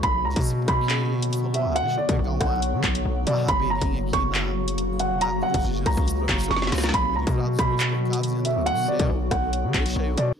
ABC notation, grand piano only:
X:1
M:4/4
L:1/8
Q:1/4=139
K:Bm
V:1 name="Grand piano"
b ^a z b4 e | f d z f4 d | b ^a z c'4 f | ^a f z a3 c' z |
b ^a z b4 e | f d z f4 d |]